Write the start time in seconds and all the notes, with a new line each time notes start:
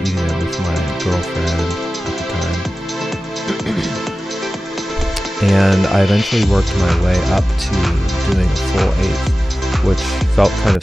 Already playing: C3 E3 G3 E4 C5, riser
0.05 open hi-hat, tambourine
0.17 E4 G4 C5, closed hi-hat, tambourine
0.29 closed hi-hat, tambourine
0.41 closed hi-hat
0.52 E4 G4 C5, open hi-hat, tambourine
0.64 closed hi-hat, tambourine
0.75 C3 E3 G3 E4 G4 C5, closed hi-hat, tambourine
0.88 closed hi-hat
1.00 E4 G4 C5, open hi-hat, tambourine
1.11 C3 E3 G3 E4 A4, closed hi-hat, tambourine
1.23 A4, closed hi-hat, tambourine
1.35 E4 G4 C5, closed hi-hat
1.47 open hi-hat, tambourine
1.59 A4, closed hi-hat, tambourine
1.71 E4 G4 C5, closed hi-hat, tambourine
1.82 closed hi-hat
1.94 open hi-hat, tambourine
2.06 E4 G4 C5, closed hi-hat, tambourine
2.18 closed hi-hat, tambourine
2.30 closed hi-hat
2.41 E4 G4 C5, open hi-hat, tambourine
2.53 closed hi-hat, tambourine
2.64 A2 C3 E3 A3 E4 A4 C5, kick, closed hi-hat, tambourine
2.77 closed hi-hat
2.89 E4 A4 C5, open hi-hat, tambourine
2.99 C3 E3 A3 E4 A4, closed hi-hat, tambourine
3.12 A4, kick, closed hi-hat, tambourine
3.24 E4 A4 C5, closed hi-hat
3.36 open hi-hat, tambourine
3.48 G4, closed hi-hat, tambourine
3.59 C3 E3 A3 E4 A4 C5, kick, closed hi-hat, tambourine
3.71 closed hi-hat
3.83 E4 A4 C5, open hi-hat, tambourine
3.94 C3 E3 A3 E4 A4, closed hi-hat, tambourine
4.07 A4, kick, closed hi-hat, tambourine
4.19 E4 A4 C5, closed hi-hat
4.30 open hi-hat, tambourine
4.42 G4, closed hi-hat, tambourine
4.53 C3 E3 A3 D4 E4 A4 C5, kick, closed hi-hat, tambourine
4.66 closed hi-hat
4.78 E4 A4 C5, kick, open hi-hat, tambourine
4.88 C3 E3 A3 E4 A4, closed hi-hat, tambourine
5.01 C3 E3 A3 E4 A4 C5, kick, closed hi-hat, tambourine
5.13 closed hi-hat
5.25 E4 A4 C5, kick, open hi-hat, tambourine
5.36 C3 E3 A3 E4 A4, closed hi-hat, tambourine
5.48 C3 E3 A3 E4 A4 C5, kick, closed hi-hat, tambourine, reverse cymbal
5.60 A4, kick, closed hi-hat
5.71 C3 E3 A3 E4 A4 C5, kick, open hi-hat, tambourine
5.84 A4, kick, closed hi-hat, tambourine
6.08 snare
6.19 snare
6.31 snare
6.43 C2 C3 C4 E4 G4 C5, kick, closed hi-hat, crash, tambourine, sub drop
6.55 closed hi-hat
6.67 C2 E4 G4 C5, open hi-hat, tambourine
6.78 closed hi-hat, tambourine
6.90 kick, clap, closed hi-hat, tambourine
7.02 C2 E4 G4 C5, closed hi-hat
7.14 open hi-hat, tambourine
7.26 closed hi-hat, tambourine
7.37 C2 E4 G4 C5, kick, closed hi-hat, tambourine
7.49 closed hi-hat
7.61 open hi-hat, tambourine
7.73 C2 E4 G4 C5, closed hi-hat, tambourine
7.85 kick, clap, closed hi-hat, tambourine
7.97 closed hi-hat
8.08 C2 E4 G4 C5, open hi-hat, tambourine
8.20 closed hi-hat, tambourine
8.32 C2 E4 G4 C5, kick, closed hi-hat, tambourine
8.44 closed hi-hat
8.56 C2 E4 G4 C5, open hi-hat, tambourine
8.67 closed hi-hat, tambourine
8.79 kick, clap, closed hi-hat, tambourine
8.91 C2 E4 G4 C5, closed hi-hat
9.03 open hi-hat, tambourine
9.15 closed hi-hat, tambourine
9.26 C2 E4 G4 C5, kick, closed hi-hat, tambourine
9.38 closed hi-hat
9.50 open hi-hat, tambourine
9.62 C2 E4 G4 C5, closed hi-hat, tambourine
9.74 kick, clap, closed hi-hat, tambourine
9.85 closed hi-hat
9.97 C2 E4 G4 C5, open hi-hat, tambourine
10.09 closed hi-hat, tambourine
10.21 A1 A3 E4 A4 C5, kick, closed hi-hat, tambourine
10.33 closed hi-hat
10.44 A1 E4 A4 C5, open hi-hat, tambourine
10.56 closed hi-hat, tambourine
10.68 kick, clap, closed hi-hat, tambourine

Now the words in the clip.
eating them with my girlfriend at the time. and I eventually worked my way up to doing a full eighth, which felt kind of